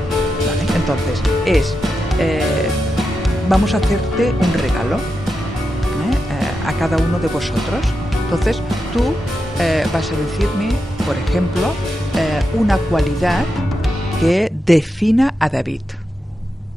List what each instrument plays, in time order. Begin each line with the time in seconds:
Already playing: fingered electric bass F1, nylon-string guitar D4 A4
0.10 nylon-string guitar F3 C4 D4 A4, closed hi-hat
0.39 fingered electric bass F1, nylon-string guitar C4 D4 A4, closed hi-hat
0.67 nylon-string guitar F3 C4 D4 A4, snare, closed hi-hat
0.96 fingered electric bass F1, nylon-string guitar C4 D4 A4, closed hi-hat
1.24 nylon-string guitar F3 C4 D4 A4, kick, closed hi-hat
1.52 fingered electric bass G1, nylon-string guitar C4 D4 A4, kick, closed hi-hat
1.81 fingered electric bass A1, nylon-string guitar F3 C4 D4 A4, snare, closed hi-hat
2.11 fingered electric bass D2, nylon-string guitar A3 C#4 F#4, kick, snare, closed hi-hat
2.39 fingered electric bass D2, nylon-string guitar D3 A3 C#4 F#4, closed hi-hat
2.67 fingered electric bass D2, nylon-string guitar A3 C#4 F#4, closed hi-hat
2.96 nylon-string guitar D3 A3 C#4 F#4, snare, closed hi-hat
3.24 fingered electric bass E2, nylon-string guitar A3 C#4 F#4, kick, closed hi-hat
3.53 nylon-string guitar D3 A3 C#4 F#4, kick, closed hi-hat
3.70 fingered electric bass F#2
3.82 fingered electric bass D2, nylon-string guitar A3 C#4 F#4, kick, closed hi-hat
3.99 fingered electric bass C#2
4.11 nylon-string guitar D3 A3 C#4 F#4
4.27 fingered electric bass B1
4.39 fingered electric bass E1, nylon-string guitar A3 C#4 F#4, snare
4.56 fingered electric bass F#1, snare
4.68 fingered electric bass G1, nylon-string guitar G3 B3 D4 F#4, kick, closed hi-hat
4.96 fingered electric bass G1, nylon-string guitar B3 D4 F#4, closed hi-hat
5.25 fingered electric bass A1, nylon-string guitar G3 B3 D4 F#4, snare, closed hi-hat
5.54 fingered electric bass B1, nylon-string guitar B3 D4 F#4, closed hi-hat
5.82 nylon-string guitar G3 B3 D4 F#4, kick, closed hi-hat
6.11 fingered electric bass G1, nylon-string guitar B3 D4 F#4, kick, closed hi-hat
6.40 fingered electric bass E1, nylon-string guitar G3 B3 D4 F#4, snare, closed hi-hat
6.69 fingered electric bass F#1, nylon-string guitar B3 D4 F#4, closed hi-hat
6.98 fingered electric bass G1, nylon-string guitar G3 B3 D4 F#4, kick, closed hi-hat
7.26 nylon-string guitar B3 D4 F#4, closed hi-hat
7.42 fingered electric bass F#1
7.55 fingered electric bass F#1, nylon-string guitar G3 B3 D4 F#4, snare, closed hi-hat
7.83 fingered electric bass A1, nylon-string guitar B3 D4 F#4, kick, closed hi-hat
8.12 fingered electric bass B1, nylon-string guitar G3 B3 D4 F#4, kick, closed hi-hat
8.41 fingered electric bass A1, nylon-string guitar B3 D4 F#4, kick, closed hi-hat
8.69 fingered electric bass G1, nylon-string guitar G3 B3 D4 F#4, snare, closed hi-hat
8.86 closed hi-hat
8.98 fingered electric bass F1, nylon-string guitar C4 D4 A4, kick, snare, closed hi-hat
9.26 nylon-string guitar F3 C4 D4 A4, closed hi-hat
9.54 fingered electric bass F1, nylon-string guitar C4 D4 A4, closed hi-hat
9.84 fingered electric bass F1, nylon-string guitar F3 C4 D4 A4, snare, closed hi-hat
10.12 fingered electric bass G1, nylon-string guitar C4 D4 A4, closed hi-hat
10.41 nylon-string guitar F3 C4 D4 A4, kick, closed hi-hat
10.70 fingered electric bass F1, nylon-string guitar C4 D4 A4, kick, closed hi-hat
10.98 fingered electric bass E1, nylon-string guitar F3 C4 D4 A4, snare, closed hi-hat
11.26 fingered electric bass F#1, nylon-string guitar C#4 D4 A4, kick, closed hi-hat
11.55 fingered electric bass F#1, nylon-string guitar F#3 C#4 D4 A4, closed hi-hat
11.83 nylon-string guitar C#4 D4 A4, closed hi-hat
12.00 fingered electric bass G1
12.12 fingered electric bass F#1, nylon-string guitar F#3 C#4 D4 A4, snare, closed hi-hat
12.40 fingered electric bass F#1, nylon-string guitar C#4 D4 A4, kick, closed hi-hat
12.69 fingered electric bass A1, nylon-string guitar F#3 C#4 D4 A4, kick, closed hi-hat
12.97 fingered electric bass B1, nylon-string guitar C#4 D4 A4, kick, closed hi-hat
13.15 closed hi-hat
13.27 fingered electric bass A1, nylon-string guitar F#3 C#4 D4 A4, snare
13.55 fingered electric bass F#1, nylon-string guitar C#4 D4 A4, mid tom
13.71 floor tom
13.83 fingered electric bass G1, nylon-string guitar G3 B3 D4 F#4, kick, crash
14.12 fingered electric bass G1, nylon-string guitar B3 D4 F#4, closed hi-hat